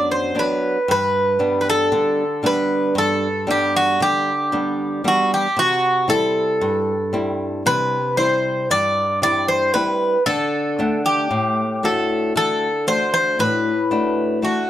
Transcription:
Already playing: nylon-string guitar F#2 F#3 B3 D4
0.11 bouzouki C5
0.35 nylon-string guitar F#3 B3 D4
0.39 bouzouki B4
0.88 nylon-string guitar G2, bouzouki B4
1.39 nylon-string guitar G3 B3 D4
1.61 bouzouki B4
1.70 bouzouki A4
1.92 nylon-string guitar D3
2.43 nylon-string guitar G3 B3 D4, bouzouki B4
2.95 nylon-string guitar G2, bouzouki A4
3.47 nylon-string guitar G3 B3 D4, bouzouki G4
3.76 bouzouki F#4
4.00 nylon-string guitar D3, bouzouki G4
4.52 nylon-string guitar G3 B3 D4
5.04 nylon-string guitar G3 B3 D4, bouzouki F#4
5.34 bouzouki G4
5.57 nylon-string guitar C3, bouzouki F#4
6.08 nylon-string guitar G3 C4 E4, bouzouki A4
6.61 nylon-string guitar G2
7.13 nylon-string guitar G3 C4 E4
7.66 nylon-string guitar C3, bouzouki B4
8.17 nylon-string guitar G3 C4 E4, bouzouki C5
8.71 nylon-string guitar G2, bouzouki D5
9.22 nylon-string guitar G3 C4 E4, bouzouki D5
9.48 bouzouki C5
9.74 nylon-string guitar G3 C4 E4, bouzouki B4
10.26 nylon-string guitar D3, bouzouki A4
10.79 nylon-string guitar A3 D4 F#5
11.06 bouzouki G4
11.31 nylon-string guitar A2
11.83 nylon-string guitar A3 D4 F#4, bouzouki A4
12.36 nylon-string guitar D3, bouzouki A4
12.87 nylon-string guitar A3 D4 F#4, bouzouki C5
13.14 bouzouki C5
13.39 nylon-string guitar A2, bouzouki B4
13.91 nylon-string guitar A3 D4 F#4
14.42 nylon-string guitar A3 D4 F#4, bouzouki F#4

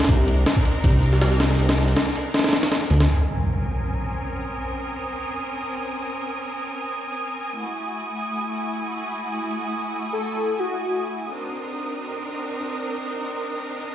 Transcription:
Already playing: string section C4 D4 D#4 A#4
0.00 snare, ride
0.05 snare, ride
0.09 detuned saw bass C2, kick, ride
0.28 ride
0.46 snare, ride
0.57 kick
0.65 ride
0.84 detuned saw bass C2, kick, ride
1.03 ride
1.13 snare
1.22 snare, ride
1.32 snare
1.40 snare, ride
1.50 snare
1.59 detuned saw bass C2, ride
1.69 snare, ride
1.78 snare
1.88 ride
1.97 snare, ride
2.07 snare
2.16 ride
2.34 snare, ride
2.39 snare, ride
2.44 snare, ride
2.49 snare, ride
2.53 snare, ride
2.63 snare, ride
2.72 snare, ride
2.82 snare
2.90 detuned saw bass D2, ride
3.00 snare, ride
3.09 string section C4 C#4 A#4 G#5, synth texture D#6, impact
7.59 string section A3 E4 F#4
10.13 digital synth lead A4
10.59 digital synth lead F#4
11.34 string section C4 D4 D#4 A#4

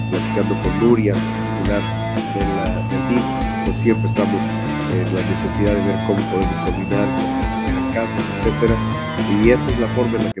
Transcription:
Already playing: picked electric bass A1, lead electric guitar A5
0.12 picked electric bass A1, overdriven electric guitar A2, snare, open hi-hat
0.64 picked electric bass D2, overdriven electric guitar D3, kick, open hi-hat
0.90 picked electric bass A1, overdriven electric guitar A2
1.14 picked electric bass A1, overdriven electric guitar A2, snare, open hi-hat
1.64 picked electric bass A1, overdriven electric guitar A2, lead electric guitar E5, kick, open hi-hat
2.16 picked electric bass A1, overdriven electric guitar A2, lead electric guitar G5, snare, open hi-hat
2.41 picked electric bass E2, overdriven electric guitar E3, kick
2.66 picked electric bass A1, overdriven electric guitar A2, lead electric guitar A5, kick, open hi-hat
2.91 picked electric bass C2, overdriven electric guitar C3
3.16 lead electric guitar G5, snare, open hi-hat
3.41 picked electric bass A2, overdriven electric guitar A3, kick
3.66 picked electric bass A1, overdriven electric guitar A2, lead electric guitar A5, kick, open hi-hat
3.89 picked electric bass A1, overdriven electric guitar A2
4.14 picked electric bass A1, overdriven electric guitar A2, snare, open hi-hat
4.19 lead electric guitar G5
4.46 lead electric guitar C5
4.65 picked electric bass D2, overdriven electric guitar D3, snare
4.80 snare
4.91 picked electric bass A1, overdriven electric guitar A2, mid tom
5.05 snare
5.16 picked electric bass A1, overdriven electric guitar A2, snare
5.30 mid tom
5.42 floor tom
5.55 floor tom
5.67 picked electric bass A1, overdriven electric guitar A2, lead electric guitar E5, kick, open hi-hat
6.16 picked electric bass A1, overdriven electric guitar A2, snare, open hi-hat
6.21 lead electric guitar G5
6.42 picked electric bass E2, overdriven electric guitar E3, kick
6.67 picked electric bass A1, overdriven electric guitar A2, lead electric guitar A5, kick, open hi-hat
6.91 picked electric bass C2, overdriven electric guitar C3
7.17 lead electric guitar G5, snare, open hi-hat
7.41 picked electric bass A2, overdriven electric guitar A3, kick
7.67 picked electric bass C2, overdriven electric guitar C3, lead electric guitar A5, kick, open hi-hat
7.93 picked electric bass A1, overdriven electric guitar A2
8.17 picked electric bass G1, overdriven electric guitar G2, lead electric guitar A5, snare, open hi-hat
8.42 picked electric bass D2, overdriven electric guitar D3, kick
8.47 lead electric guitar C6
8.68 picked electric bass A1, overdriven electric guitar A2, kick, open hi-hat
8.93 picked electric bass D#2, overdriven electric guitar D#3
9.10 lead electric guitar B5
9.17 picked electric bass A1, overdriven electric guitar A2, snare, open hi-hat
9.43 picked electric bass D2, overdriven electric guitar D3, kick
9.68 picked electric bass A1, overdriven electric guitar A2, lead electric guitar D5, kick, open hi-hat
10.05 lead electric guitar E5
10.19 picked electric bass A1, overdriven electric guitar A2, snare, open hi-hat

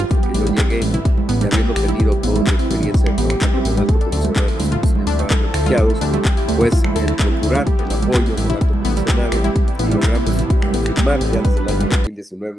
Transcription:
Already playing: analog synth pad G3 B3
0.11 analog synth pad C3 A3 E4, synth pluck G3, analog synth lead G4, kick, closed hi-hat
0.23 synth pluck B3, closed hi-hat
0.34 analog synth bass A1, open hi-hat
0.47 synth pluck G3, closed hi-hat, high conga
0.58 synth pluck C4, kick, clap, closed hi-hat
0.70 synth pluck G3, open hi-hat
0.82 analog synth bass A1, open hi-hat, high conga
0.94 synth pluck E4, closed hi-hat, mid tom
1.05 synth pluck G3, kick, closed hi-hat
1.17 high conga
1.29 analog synth bass A1, synth pluck B3, open hi-hat
1.41 synth pluck G3, closed hi-hat
1.52 synth pluck C4, analog synth lead G4, kick, clap, closed hi-hat, high conga
1.76 analog synth bass A1, synth pluck G4, finger snap, open hi-hat
1.88 synth pluck E4, closed hi-hat, high conga
2.00 kick, closed hi-hat
2.12 synth pluck G3, closed hi-hat
2.23 analog synth bass A1, synth pluck B3, analog synth lead E4, open hi-hat
2.36 synth pluck G3, closed hi-hat, high conga
2.47 kick, clap, closed hi-hat
2.59 synth pluck C4, open hi-hat
2.71 analog synth bass A1, synth pluck G3, open hi-hat
2.83 closed hi-hat, mid tom
2.94 synth pluck E4, analog synth lead G4, kick, closed hi-hat
3.06 synth pluck G3, finger snap, high conga
3.18 analog synth bass A1, synth pluck B3, open hi-hat
3.30 finger snap, closed hi-hat
3.41 synth pluck G3, kick, clap, closed hi-hat, high conga
3.54 synth pluck C4
3.65 analog synth bass A1, open hi-hat
3.77 synth pluck G3, closed hi-hat, high conga
3.89 analog synth pad D3 F3 C4, synth pluck A3, analog synth lead A4, kick, closed hi-hat
4.01 synth pluck D4, closed hi-hat
4.12 analog synth bass D2, open hi-hat
4.25 synth pluck A3, closed hi-hat, high conga
4.36 synth pluck E4, kick, clap, closed hi-hat
4.48 synth pluck A3, open hi-hat
4.60 analog synth bass D2, open hi-hat, high conga
4.72 synth pluck F4, closed hi-hat, mid tom
4.83 synth pluck A3, kick, closed hi-hat
4.95 high conga
5.07 analog synth bass D2, synth pluck D4, open hi-hat
5.19 synth pluck A3, closed hi-hat
5.30 synth pluck E4, analog synth lead A4, kick, clap, closed hi-hat, high conga
5.54 analog synth bass D2, synth pluck A4, finger snap, open hi-hat
5.66 synth pluck F4, closed hi-hat, high conga
5.78 kick, closed hi-hat
5.90 synth pluck A3, closed hi-hat
6.01 analog synth bass D2, synth pluck D4, analog synth lead G4, open hi-hat
6.14 synth pluck A3, closed hi-hat, high conga
6.25 kick, clap, closed hi-hat
6.37 synth pluck E4, open hi-hat
6.49 analog synth bass D2, synth pluck A3, open hi-hat
6.61 closed hi-hat, mid tom
6.72 analog synth lead E4, synth pluck F4, kick, closed hi-hat
6.84 synth pluck A3, finger snap, high conga
6.96 analog synth bass D2, synth pluck A4, open hi-hat
7.08 synth pluck A3, finger snap, closed hi-hat
7.19 synth pluck A3, kick, clap, closed hi-hat, high conga
7.32 synth pluck C4
7.43 analog synth bass D2, open hi-hat
7.55 synth pluck A3, closed hi-hat, high conga
7.67 analog synth pad C3 G3 B3, synth pluck G3, analog synth lead G4, kick, closed hi-hat
7.79 synth pluck B3, closed hi-hat
7.90 analog synth bass A1, open hi-hat
8.02 synth pluck G3, closed hi-hat, high conga
8.14 synth pluck C4, kick, clap, closed hi-hat
8.26 synth pluck G3, open hi-hat
8.37 analog synth bass A1, open hi-hat, high conga
8.50 synth pluck E4, closed hi-hat, mid tom
8.61 synth pluck G3, kick, closed hi-hat
8.73 high conga
8.85 analog synth bass A1, synth pluck B3, open hi-hat
8.97 synth pluck G3, closed hi-hat
9.08 synth pluck C4, analog synth lead G4, kick, clap, closed hi-hat, high conga
9.32 analog synth bass A1, synth pluck G4, finger snap, open hi-hat
9.44 synth pluck E4, closed hi-hat, high conga
9.56 kick, closed hi-hat
9.68 synth pluck G3, closed hi-hat
9.79 analog synth bass A1, synth pluck B3, analog synth lead E4, open hi-hat
9.92 synth pluck G3, closed hi-hat, high conga
10.03 kick, clap, closed hi-hat
10.15 synth pluck C4, open hi-hat
10.27 analog synth bass A1, synth pluck G3, open hi-hat
10.39 closed hi-hat, mid tom
10.50 synth pluck E4, analog synth lead G4, kick, closed hi-hat
10.62 synth pluck G3, finger snap, high conga
10.74 analog synth bass A1, synth pluck B3, open hi-hat
10.86 finger snap, closed hi-hat
10.97 synth pluck G3, kick, clap, closed hi-hat, high conga
11.10 synth pluck C4
11.21 analog synth bass A1, open hi-hat
11.33 synth pluck G3, closed hi-hat, high conga
11.45 analog synth pad D3 F3 G3 F4, synth pluck G3, analog synth lead B4, kick, closed hi-hat
11.57 synth pluck D4, closed hi-hat
11.68 analog synth bass G1, open hi-hat
11.80 synth pluck G3, closed hi-hat, high conga
11.92 synth pluck F4, kick, clap, closed hi-hat

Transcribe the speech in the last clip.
desde que yo llegué y habiendo tenido toda una experiencia de trabajar con el Alto Comisionado de Naciones Unidas para Refugiados, pues el procurar el apoyo del Alto Comisionado y logramos eh, firmar ya desde el año 2019